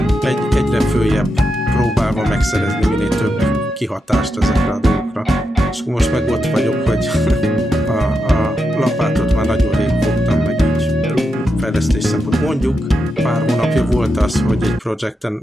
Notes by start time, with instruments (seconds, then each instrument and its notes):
Already playing: tonewheel organ A#2 D#3 G#3 C#4 D#4, lead electric guitar G#4, flute G#5
0.09 muted clean electric guitar stroke, kick, snare, ride
0.22 slap bass A#2, tonewheel organ A#2 D#3 G#3 C#4 F4, muted clean electric guitar stroke, hi-hat pedal, ride
0.37 clean electric guitar F3 A#3 C#4 G#4, ride
0.51 slap bass C#2, kick, snare, hi-hat pedal
0.67 ride
0.79 slap bass G#1, tonewheel organ A#2 D#3 G#3 C#4 F4, clean electric guitar F3 A#3 C#4 G#4, snare, hi-hat pedal, ride
0.95 muted clean electric guitar stroke, ride, high conga
1.08 slap bass F#1, tonewheel organ A#2 D#3 G#3 C#4 F#4, clean electric guitar F3 A#3 C#4 G#4, hi-hat pedal, low conga
1.24 muted clean electric guitar stroke, ride
1.38 slap bass F#1, lead electric guitar G#5, flute G#6, kick, hi-hat pedal, ride
1.53 muted clean electric guitar stroke, muted slap bass stroke, ride
1.66 slap bass C#2, clean electric guitar F3 A#3 C#4 G#4, hi-hat pedal
1.81 muted clean electric guitar stroke, muted slap bass stroke, snare, ride, high conga
1.96 slap bass F1, tonewheel organ A#2 D#3 G#3 C#4 F#4, snare, hi-hat pedal, ride
2.10 muted clean electric guitar stroke, ride, high conga
2.18 lead electric guitar F#5, flute F#6
2.24 slap bass F1, clean electric guitar F3 A#3 C#4 G#4, lead electric guitar F5, flute F6, hi-hat pedal, low conga
2.39 muted clean electric guitar stroke, kick, ride
2.53 slap bass F#2, tonewheel organ A#2 D#3 G#3 C#4 D#4, muted clean electric guitar stroke, hi-hat pedal, ride
2.68 clean electric guitar F3 A#3 C#4 G#4, ride
2.83 slap bass A#1, lead electric guitar A#4, flute A#5, kick, hi-hat pedal
2.98 ride
3.10 slap bass G#2, tonewheel organ A#2 D#3 G#3 C#4 F#4, clean electric guitar F3 A#3 C#4 G#4, snare, hi-hat pedal, ride
3.26 muted clean electric guitar stroke, ride, high conga
3.39 slap bass C#2, tonewheel organ A#2 D#3 G#3 C#4 F#4, clean electric guitar F#3 B3 D#4 G#4, lead electric guitar C#5, flute C#6, hi-hat pedal, low conga
3.54 muted clean electric guitar stroke, ride
4.12 slap bass C#2, tonewheel organ G#3 B3 C#4, clean electric guitar B3 C#4 F#4, lead electric guitar B4 C#5 F#5, flute C#6, kick, snare, high conga
4.41 slap bass C#2, tonewheel organ G#3 B3 C#4, clean electric guitar B3 C#4 F#4, lead electric guitar B4 C#5 F#5, flute C#6, kick, snare, high conga
4.55 slap bass F#1, tonewheel organ F3 F#3 A#3, clean electric guitar C#4 F4 F#4, lead electric guitar C#5 F5 F#5, flute C#6, kick, snare, high conga
4.83 slap bass F#1, tonewheel organ F3 F#3 A#3, clean electric guitar C#4 F4 F#4, lead electric guitar C#5 F5 F#5, flute C#6, kick, snare, high conga
5.27 slap bass F#1, tonewheel organ F3 F#3 A#3, clean electric guitar C#4 F4 F#4, lead electric guitar C#5 F5 F#5, flute C#6, kick, snare, high conga
5.56 slap bass F#1, tonewheel organ F3 F#3 A#3, clean electric guitar C#4 F4 F#4, lead electric guitar C#5 F5 F#5, flute C#6, kick, snare, high conga
5.99 slap bass D#2, clean electric guitar F3 A#3 C#4 G#4, lead electric guitar C#5, kick, crash
6.15 ride
6.28 tonewheel organ A#2 D#3 G#3 C#4 F4, lead electric guitar D#5, muted clean electric guitar stroke, hi-hat pedal
6.43 slap bass D#3, clean electric guitar A#3 C#4 G#4, snare, ride
6.56 slap bass C3, lead electric guitar C#5, snare, ride
6.71 clean electric guitar F3 A#3 C#4 G#4, ride
6.86 slap bass A#1, tonewheel organ A#2 D#3 G#3 C#4 F4, lead electric guitar D#5, hi-hat pedal, low conga
7.01 muted clean electric guitar stroke, ride
7.14 slap bass D#2, lead electric guitar C#5, ride
7.29 kick, ride, high conga
7.43 slap bass G#2, clean electric guitar F3 A#3 C#4 G#4, hi-hat pedal
7.58 muted clean electric guitar stroke, snare, ride, high conga
7.71 slap bass D#2, clean electric guitar F3 A#3 C#4 G#4, lead electric guitar C#5, snare, ride, high conga
7.87 muted slap bass stroke, muted clean electric guitar stroke, ride, high conga
8.00 slap bass C#2, lead electric guitar D#5, muted clean electric guitar stroke, hi-hat pedal, low conga
8.16 tonewheel organ A#2 D#3 G#3 C#4 D#4, muted clean electric guitar stroke, ride
8.29 slap bass D#2, clean electric guitar F3 A#3 C#4 G#4, lead electric guitar C#5, kick, ride
8.45 ride
8.57 tonewheel organ A#2 D#3 G#3 C#4 F4, slap bass D#3, lead electric guitar D#5, muted clean electric guitar stroke, hi-hat pedal
8.73 clean electric guitar A#3 C#4 G#4, ride
8.86 lead electric guitar C#5, snare, ride
9.01 tonewheel organ A#2 D#3 G#3 C#4 D#4, slap bass D#3, clean electric guitar F3 A#3 C#4 G#4, ride
9.15 slap bass A#1, muted clean electric guitar stroke, hi-hat pedal, low conga
9.30 tonewheel organ A#2 D#3 G#3 C#4 F4, muted clean electric guitar stroke, kick, ride
9.44 slap bass D#2, lead electric guitar C#5, ride
9.59 muted slap bass stroke, kick, ride, high conga
9.72 slap bass C#2, tonewheel organ A#2 D#3 G#3 C#4 D#4, clean electric guitar F3 A#3 C#4 G#4, lead electric guitar D#5, hi-hat pedal
9.88 slap bass A#1, ride, high conga
10.01 clean electric guitar F3 A#3 C#4 G#4, lead electric guitar C#5, snare, ride, high conga
10.16 tonewheel organ A#2 D#3 G#3 C#4 F4, muted clean electric guitar stroke, ride, high conga
10.29 slap bass D#2, lead electric guitar D#5, muted clean electric guitar stroke, hi-hat pedal, low conga
10.46 muted clean electric guitar stroke, ride
10.59 slap bass D#2, clean electric guitar F3 A#3 C#4 G#4, lead electric guitar C#5, kick, ride
10.75 ride
10.88 tonewheel organ A#2 D#3 G#3 C#4 F4, muted clean electric guitar stroke, hi-hat pedal
11.03 slap bass D#3, clean electric guitar A#3 C#4 G#4, ride
11.17 slap bass C3, snare, ride
11.33 clean electric guitar F3 A#3 C#4 G#4, ride
11.45 slap bass A#1, tonewheel organ A#2 D#3 G#3 C#4 D#4, hi-hat pedal, low conga
11.61 muted clean electric guitar stroke, ride
11.74 slap bass D#2, ride
11.89 kick, ride, high conga
12.04 slap bass G#2, clean electric guitar F3 A#3 C#4 G#4, hi-hat pedal
12.18 muted clean electric guitar stroke, snare, ride, high conga
12.32 slap bass D#2, clean electric guitar F3 A#3 C#4 G#4, snare, ride, high conga
12.46 muted slap bass stroke, muted clean electric guitar stroke, ride, high conga
12.60 slap bass C#2, muted clean electric guitar stroke, hi-hat pedal, low conga
12.75 tonewheel organ A#2 D#3 G#3 C#4 F4, muted clean electric guitar stroke, ride
12.90 slap bass D#2, clean electric guitar F3 A#3 C#4 G#4, kick, ride
13.06 ride
13.17 tonewheel organ A#2 D#3 G#3 C#4 D#4, slap bass D#3, lead electric guitar C#5, muted clean electric guitar stroke, snare, hi-hat pedal, high conga
13.34 clean electric guitar A#3 C#4 G#4, ride
13.49 lead electric guitar D#5, snare, ride
13.63 tonewheel organ A#2 D#3 G#3 C#4 G#4, slap bass D#3, clean electric guitar F3 A#3 C#4 G#4, ride
13.75 slap bass A#1, hi-hat pedal, low conga
13.91 tonewheel organ A#2 D#3 G#3 C#4 F4, muted clean electric guitar stroke, kick, ride
14.05 slap bass D#2, ride
14.20 kick, ride, high conga
14.33 slap bass C#2, tonewheel organ A#2 D#3 G#3 C#4 F4, clean electric guitar F3 A#3 C#4 G#4, hi-hat pedal
14.48 slap bass A#1, muted clean electric guitar stroke, ride, high conga, low conga
14.61 clean electric guitar F3 A#3 C#4 G#4, tonewheel organ G#5, snare, high conga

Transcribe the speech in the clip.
megy egyre följebb próbálva megszerezni minél több kihatást ezekre a dolgokra. És akkor most meg ott vagyok, hogy a, a lapátot már nagyon rég fogtam meg így fejlesztés szempont. Mondjuk pár hónapja volt az, hogy egy projekten